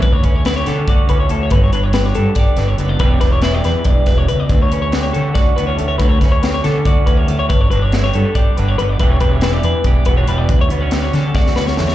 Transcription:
<<
  \new Staff \with { instrumentName = "Clean electric guitar" } { \time 7/8 \key d \major \tempo 4 = 140 b'16 cis''16 b'16 cis''16 b'16 cis''16 a'8 d''8 b'16 cis''16 a'16 cis''16 | b'16 cis''16 b'16 cis''16 b'16 cis''16 a'8 d''8 b'16 cis''16 b'16 d''16 | b'16 cis''16 b'16 cis''16 b'16 d''16 b'8 d''8 b'16 cis''16 b'16 d''16 | b'16 cis''16 b'16 cis''16 b'16 cis''16 a'8 d''8 b'16 cis''16 a'16 cis''16 |
b'16 cis''16 b'16 cis''16 b'16 cis''16 a'8 d''8 b'16 cis''16 a'16 cis''16 | b'16 cis''16 b'16 cis''16 b'16 cis''16 a'8 d''8 b'16 cis''16 b'16 d''16 | b'16 cis''16 b'16 cis''16 b'16 d''16 b'8 d''8 b'16 cis''16 b'16 d''16 | b'16 cis''16 b'16 cis''16 b'16 cis''16 a'8 d''8 b'16 cis''16 a'16 cis''16 | }
  \new Staff \with { instrumentName = "Clean electric guitar" } { \time 7/8 \key d \major << { r8 cis'8 e'16 g'16 b16 cis'16 fis'8 cis'8 a8 | r8 d'8 g'8 d'8 g'8 d'8 b8 | <e g d' g'>8 d'8 e'16 g'16 d'2 | r8 cis'8 g'8 cis'8 fis'8 b16 cis'16 a8 |
r8 cis'8 g'8 b16 cis'16 fis'8 cis'8 a8 | r8 d'8 e'16 g'16 b16 d'16 g'8 d'8 b8 | <e g d' g'>8 d'8 e'16 g'16 d'8 g'8 b16 d'16 g8 | r8 b16 cis'16 g'8 cis'8 fis'8 cis'8 a8 | } \\ { d,4 d4. a,4 | g,4 d4. d4 | e,4 e4 g,8 fis,8 e,8 | d,4 d4. a,4 |
d,4 d4. a,4 | g,4 d4. d4 | e,4 e4. b,4 | d,4 d4. a,4 | } >> }
  \new Staff \with { instrumentName = "Fingered electric bass" } { \clef bass \time 7/8 \key d \major d,8 d,4 d16 r16 d,16 r16 d,8 d,8 | g,,8 g,,4 g,16 r16 g,,16 r16 g,,8 fis,,8 | e,,8 e,,4 e,16 r16 e,,16 r16 e,,8 cis,8 | d,8 d,4 d16 r16 d,16 r16 d,8 d,8 |
d,8 d,4 d16 r16 d,16 r16 d,8 d,8 | g,,8 g,,4 g,16 r16 g,,16 r16 g,,8 g,,8 | e,,8 e,,4 e,16 r16 e,,16 r16 e,,8 e,,8 | d,8 d,4 d16 r16 d,16 r16 d,8 e,8 | }
  \new DrumStaff \with { instrumentName = "Drums" } \drummode { \time 7/8 <hh bd>8 <hh bd>8 <hh sn>8 <hh sn>8 <hh bd>8 <hh bd>8 hh8 | <hh bd>8 hh8 <hh sn>8 hh8 <hh bd sn>8 <hh sn>8 hh8 | <hh bd>8 <hh bd sn>8 <hh sn>8 <hh sn>8 <hh bd>8 <hh bd sn>8 hh8 | <hh bd>8 hh8 <hh sn>8 hh8 <hh bd sn>8 hh8 hh8 |
<hh bd>8 <hh bd sn>8 <hh sn>8 <hh sn>8 <hh bd>8 <hh bd>8 hh8 | <hh bd>8 hh8 <hh sn>8 hh8 <hh bd>8 hh8 hh8 | <hh bd>8 <hh bd>8 <hh sn>8 hh8 <hh bd>8 <hh bd>8 hh8 | <hh bd>8 hh8 <hh sn>8 <hh sn>8 <bd sn>16 sn16 sn16 sn16 sn16 sn16 | }
>>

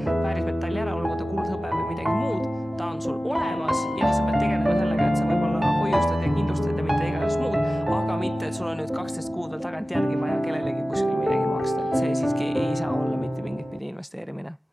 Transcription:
<<
  \new Staff \with { instrumentName = "Grand piano" } { \time 3/4 \key a \minor \tempo 4 = 92 << { e''4. gis''8 gis''8 b''8 | c'''4. r8 b''8 c'''8 | a''8 f''8 d''8 f''8 f''8 a''8 | b''4. gis''8 e''8 e''8 |
a''2 r4 | \key c \major d'8 e'8 e'8 g'8 a'8 g'8 | e'8 d'8 c'4. r8 | } \\ { <gis' b'>4. r4. | <e'' a''>4. r4. | <d'' f''>4. r4. | <d'' gis''>4. r4. |
<c'' e''>2 r4 | g4. r4. | c'4 e4. r8 | } >> }
  \new Staff \with { instrumentName = "Grand piano" } { \clef bass \time 3/4 \key a \minor e,8 e8 gis8 e8 gis8 e8 | a,8 c'8 e'8 c'8 e'8 c'8 | d,8 d8 f8 d8 f8 d8 | e,8 d8 gis8 d8 gis8 d8 |
a,8 c'8 e'8 c'8 e'8 c'8 | \key c \major c8 g8 c8 g8 c4 | c8 c8 c8 c8 c4 | }
>>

